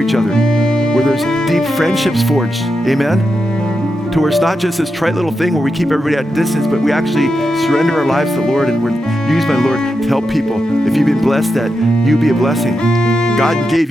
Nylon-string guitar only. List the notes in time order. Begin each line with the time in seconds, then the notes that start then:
Already playing: A2 A3
0.08 E3
0.32 A#2
0.57 A#3
0.81 D3
1.02 D4
1.25 D3
1.46 D5
1.68 D4
1.91 D3
2.14 A#2
2.37 A#3
2.60 F3
2.85 D4
3.10 A2
3.33 A3
3.58 F3
3.82 D4
4.06 F4
4.30 D5
4.55 F4
4.79 D4
5.05 A2
5.30 A3
5.56 E3
5.82 C#4
6.06 D3
6.32 F3
6.59 D4
6.87 F3
7.13 F4
7.39 D5
7.62 F4
7.88 D4
8.11 F3
8.35 D4
8.58 F3
8.81 D4
9.05 A2
9.28 E3
9.51 A3
9.75 C#4
9.99 A4
10.23 C#5
10.46 A4
10.69 C#4
10.92 E3
11.15 A3
11.35 E3
11.58 A3
11.81 A#2
12.04 A#3
12.30 F3
12.57 D4
12.81 A#2
13.05 A#3
13.29 G#3
13.53 D4